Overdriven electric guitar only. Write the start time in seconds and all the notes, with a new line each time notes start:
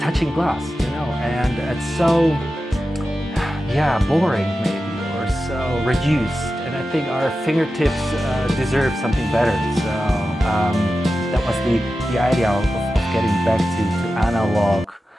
Already playing: A3 D4 F4
0.16 D3
0.48 F4
0.81 D4
1.13 A3
1.44 D4
1.76 F4
2.09 A3
2.41 D4
2.72 G2
3.05 G4
3.36 D4
3.68 A#3
4.01 D4
4.32 G4
4.64 A#3
4.97 D4
5.29 F2
5.61 F4
5.93 C4
6.26 A3
6.57 C4
6.90 F4
7.22 A3
7.54 C4
7.84 G3 A#3 D4 G4
9.12 D3 A3 D4 F4
10.40 F2 C3 F3 A3 C4 F4
11.35 C3 E3 G3 C4 E4
12.95 F2 C3 F3 A3 C4 F4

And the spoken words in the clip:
touching glass, you know, and it's so, yeah, boring maybe or so reduced. And I think our fingertips uh, deserve something better. So um, that was the the idea of of getting back to to analog